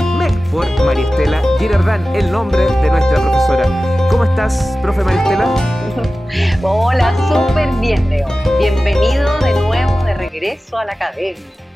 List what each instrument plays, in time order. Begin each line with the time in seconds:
Already playing: steel-string acoustic guitar F2 C4, upright bass F2
0.00 steel-string acoustic guitar F4
0.28 steel-string acoustic guitar A3, kick
0.57 upright bass C2, steel-string acoustic guitar D#4
0.62 steel-string acoustic guitar G#4
0.77 upright bass C2, steel-string acoustic guitar F2 C5, kick
0.95 steel-string acoustic guitar G#4
1.12 steel-string acoustic guitar C5
1.25 steel-string acoustic guitar A3 G#4, kick
1.43 steel-string acoustic guitar C5
1.56 steel-string acoustic guitar D#4 F4
1.73 steel-string acoustic guitar F2, upright bass F2, kick
2.05 steel-string acoustic guitar C4
2.20 steel-string acoustic guitar A3, kick
2.50 upright bass C2, steel-string acoustic guitar C5
2.68 upright bass C2, steel-string acoustic guitar F2 G4, kick
2.85 steel-string acoustic guitar C5
3.01 steel-string acoustic guitar C5
3.16 steel-string acoustic guitar A3 G4, kick
3.33 steel-string acoustic guitar C5
3.49 steel-string acoustic guitar C5
3.64 upright bass F2, steel-string acoustic guitar F2 G4, kick
3.83 steel-string acoustic guitar C5
3.97 steel-string acoustic guitar C4 C5
4.12 steel-string acoustic guitar A3, kick
4.42 upright bass C2
4.58 upright bass C2, steel-string acoustic guitar F2, kick
4.90 steel-string acoustic guitar A4
5.06 upright bass G1, steel-string acoustic guitar G2, kick
5.11 steel-string acoustic guitar F4 A4
5.25 steel-string acoustic guitar D#4 G4
5.38 upright bass A1, steel-string acoustic guitar A2 C4
5.42 steel-string acoustic guitar F4
5.56 upright bass A#1, steel-string acoustic guitar A#2 F3 G#3 D4, kick
6.04 steel-string acoustic guitar F3, kick
6.34 upright bass F2
6.52 steel-string acoustic guitar F2, upright bass F2, kick
7.01 steel-string acoustic guitar G#2 F4 G#4, kick
7.17 steel-string acoustic guitar D4 G4
7.30 steel-string acoustic guitar G2
7.34 steel-string acoustic guitar C4 F4
7.48 upright bass F1, steel-string acoustic guitar F2 F4, kick
7.97 steel-string acoustic guitar A3, kick
8.27 upright bass C2, steel-string acoustic guitar D#4 D#5
8.45 upright bass C2, steel-string acoustic guitar F2 C5, kick
8.62 steel-string acoustic guitar G#4
8.75 steel-string acoustic guitar D#4 D#5
8.93 steel-string acoustic guitar A3 C5, kick
9.10 steel-string acoustic guitar G#4
9.24 steel-string acoustic guitar D#4 D#5
9.40 upright bass F1, steel-string acoustic guitar F2 C5, kick
9.56 steel-string acoustic guitar G#4
9.72 steel-string acoustic guitar D#4 F4
9.88 steel-string acoustic guitar A3, kick
10.16 upright bass C2, steel-string acoustic guitar D#4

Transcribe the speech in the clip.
Meg por María Estela Girardán, el nombre de nuestra profesora. ¿Cómo estás, profe María Estela? Hola, súper bien, Leo. Bienvenido de nuevo de regreso a la academia.